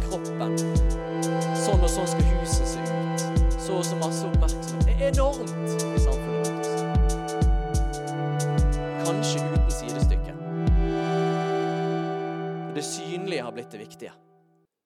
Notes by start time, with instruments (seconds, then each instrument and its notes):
Already playing: analog synth pad E3 E4 A4 B4 D5
0.11 shaker
0.25 shaker
0.58 analog synth pad C5, shaker
0.62 analog synth pad G5
0.75 kick, shaker
0.90 shaker
1.23 shaker
1.41 shaker
1.55 shaker
1.73 kick
1.88 shaker
2.07 shaker
2.20 kick, shaker
2.52 kick, shaker
2.72 shaker
2.86 shaker
3.18 shaker
3.36 kick, shaker
3.51 shaker
3.83 shaker
4.02 shaker
4.16 shaker
4.34 kick
4.49 shaker
4.67 shaker
4.81 kick, shaker
5.06 analog synth pad A4 D5
5.13 kick, shaker
5.33 shaker
5.47 shaker
5.79 shaker
5.97 analog synth pad F#5, kick, shaker
6.12 shaker
6.45 shaker
6.63 shaker
6.77 shaker
6.95 kick
7.09 shaker
7.28 shaker
7.41 analog synth pad D3, kick, shaker
7.72 analog synth pad D4 B4, kick, shaker
7.93 shaker
8.07 shaker
8.16 analog synth pad E5
8.40 shaker
8.58 kick, shaker
8.72 shaker
9.05 shaker
9.24 shaker
9.38 shaker
9.56 kick
9.70 shaker
9.89 shaker
10.02 analog synth pad E3, kick
10.13 analog synth pad E4
10.23 analog synth pad G4
10.31 analog synth pad D5
10.41 analog synth pad F#5
10.67 kick